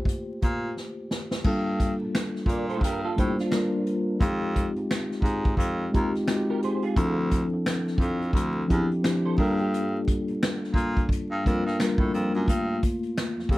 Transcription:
Already playing: tine electric piano A3 A#3 F4 G4
0.05 kick, closed hi-hat
0.42 baritone saxophone A#2, kick, closed hi-hat
0.77 snare
1.11 snare
1.31 snare
1.44 baritone saxophone G2, tine electric piano G3 A#3 D4 F4 A4, kick, crash
1.80 kick, closed hi-hat
2.00 baritone saxophone A#2
2.15 finger snap, snare, closed hi-hat
2.35 snare
2.46 baritone saxophone A#2, clean electric guitar A#4 D5, kick, closed hi-hat
2.69 clean electric guitar A4 C5, closed hi-hat
2.81 baritone saxophone G2, clean electric guitar G4 A#4, kick, closed hi-hat
3.05 clean electric guitar F4 A4
3.16 baritone saxophone A2, tine electric piano G3 A#3 D4 F4 C5, clean electric guitar G4, kick, closed hi-hat
3.39 clean electric guitar D4 F4, snare, closed hi-hat
3.51 tine electric piano G3 A#3 D4 F4 A#4, finger snap, snare, closed hi-hat
3.86 closed hi-hat
4.20 baritone saxophone F2, tine electric piano G#3 C4 D#4 G4, kick, closed hi-hat
4.56 kick, closed hi-hat
4.76 baritone saxophone G#2, closed hi-hat
4.91 finger snap, snare, closed hi-hat
5.11 snare
5.22 baritone saxophone G#2, kick, closed hi-hat
5.45 kick, closed hi-hat
5.57 baritone saxophone F2, kick, closed hi-hat
5.92 baritone saxophone D#2, tine electric piano G#3 C4 D#4 F4 G4, kick, closed hi-hat
6.15 snare, closed hi-hat
6.27 tine electric piano G#3 C4 D#4 F4 F#4, finger snap, snare, closed hi-hat
6.36 tine electric piano G4
6.50 clean electric guitar G4 A#4
6.62 clean electric guitar G#4 C5, closed hi-hat
6.82 clean electric guitar F4 G#4, closed hi-hat
6.96 baritone saxophone D2, tine electric piano F3 C4 D4 E4 A4, kick, closed hi-hat
7.31 kick, closed hi-hat
7.52 baritone saxophone F2
7.66 finger snap, snare, closed hi-hat
7.87 snare
7.98 baritone saxophone F2, kick, closed hi-hat
8.22 closed hi-hat
8.33 baritone saxophone D2, kick, closed hi-hat
8.68 baritone saxophone E2, tine electric piano F3 C4 D4 E4 G4, kick, closed hi-hat
8.91 closed hi-hat
9.03 tine electric piano F3 C4 D4 E4 G4, finger snap, snare, closed hi-hat
9.25 clean electric guitar A4 C5
9.38 baritone saxophone G2, tine electric piano G3 A#3 D4 F4 A4, clean electric guitar G4 A#4, kick, open hi-hat
9.59 clean electric guitar G4, closed hi-hat
9.74 closed hi-hat
10.08 kick, closed hi-hat
10.28 baritone saxophone A#2, closed hi-hat
10.43 finger snap, snare, closed hi-hat
10.64 snare
10.74 baritone saxophone A#2, kick, closed hi-hat
10.97 kick, closed hi-hat
11.09 kick, closed hi-hat
11.31 baritone saxophone G2
11.45 baritone saxophone F2, tine electric piano G3 A#3 D4 F4 A#4, kick, closed hi-hat
11.66 baritone saxophone G2, snare, closed hi-hat
11.79 tine electric piano G3 A#3 D4 F4 A#4, finger snap, snare, closed hi-hat
11.98 baritone saxophone A2, kick
12.14 baritone saxophone F2, closed hi-hat
12.34 baritone saxophone F#2, closed hi-hat
12.48 baritone saxophone G2, tine electric piano A3 A#3 F4, kick, closed hi-hat
12.83 kick, closed hi-hat
13.03 closed hi-hat
13.18 finger snap, snare, closed hi-hat
13.38 baritone saxophone F2, snare
13.49 baritone saxophone F2, tine electric piano G4, kick, closed hi-hat

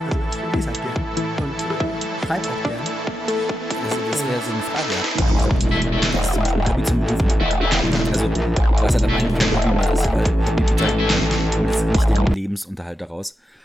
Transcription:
Already playing: supersaw synth A2 E3 E4 A4, synth pluck E3 E4, riser
0.11 kick
0.32 closed hi-hat
0.53 synth pluck E3 E4, kick
0.75 closed hi-hat
0.86 cross-stick
0.96 kick
1.17 synth pluck E3 E4, closed hi-hat
1.38 kick
1.59 closed hi-hat
1.70 cross-stick
1.80 synth pluck E4 E5, kick
2.01 closed hi-hat
2.23 kick
2.44 closed hi-hat
2.65 synth pluck D4 D5, kick
2.86 closed hi-hat
3.07 kick
3.28 synth pluck A3 A4, closed hi-hat
3.49 kick
3.70 kick, closed hi-hat
3.92 synth pluck A3 A4, kick
4.13 kick, closed hi-hat
4.34 swell
4.76 snare
4.90 snare
5.04 snare
5.18 wobble bass A1, supersaw synth E3, kick, closed hi-hat, crash, impact
5.39 closed hi-hat
5.51 wobble bass E1, kick
5.61 closed hi-hat
5.72 distorted electric guitar A3 E4 E5
5.82 closed hi-hat
5.93 distorted electric guitar A3 E4 E5
6.03 snare, clap, closed hi-hat
6.14 wobble bass E1
6.24 closed hi-hat
6.45 closed hi-hat
6.66 kick, cross-stick, closed hi-hat
6.77 wobble bass A1
6.87 kick, closed hi-hat
7.09 closed hi-hat
7.20 kick
7.30 closed hi-hat
7.40 wobble bass E1, distorted electric guitar A3 E4 E5
7.51 closed hi-hat
7.62 distorted electric guitar A3 E4 E5
7.72 snare, clap, closed hi-hat
7.83 wobble bass E1
7.93 snare, closed hi-hat
8.14 wobble bass A1, closed hi-hat
8.35 wobble bass A#1, closed hi-hat
8.56 wobble bass A1, supersaw synth A4, kick, closed hi-hat
8.78 closed hi-hat
8.89 wobble bass E1, kick
8.99 closed hi-hat
9.10 distorted electric guitar A3 E4 E5
9.20 closed hi-hat
9.41 snare, clap, closed hi-hat
9.52 wobble bass E1
9.62 closed hi-hat
9.83 closed hi-hat
10.04 kick, cross-stick, closed hi-hat
10.15 wobble bass A1
10.25 kick, closed hi-hat
10.47 closed hi-hat
10.58 kick
10.68 closed hi-hat
10.79 wobble bass A1, distorted electric guitar A3 E4 E5
10.89 closed hi-hat
11.00 distorted electric guitar A3 E4 E5
11.10 snare, clap, closed hi-hat
11.21 wobble bass A1
11.31 snare, closed hi-hat
11.52 closed hi-hat
11.63 wobble bass A1
11.73 closed hi-hat
11.94 wobble bass A1, kick, closed hi-hat
12.16 closed hi-hat
12.27 wobble bass E1, kick

